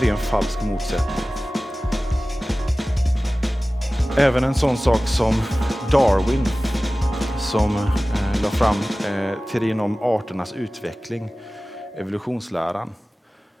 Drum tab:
HH |x-x-x-x-x-x-x-x-|x-x-xxo-x-xxxxxx|x-x-x-x-x-x-x-x-|x-x-xxo-x-x-xxox|
SD |-oo-o----o-oo-o-|o---o----oo--o--|-oo-o----o-oo---|-o--o---oo-oo--o|
BD |o---------o-----|------o-----o--o|o---------o-----|o--o--o-------o-|

HH |x-x-x-xxx-x-x---|x-x-xxx-xxxxxxxx|----------------|----------------|
SD |-oo-o-oooo-oo---|-o--o-o-oooooooo|----------------|----------------|
BD |o---------o-----|o--o------------|----------------|----------------|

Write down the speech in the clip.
det är en falsk motsättning. Även en sån sak som Darwin som eh, la fram eh, teorin om arternas utveckling, evolutionsläran.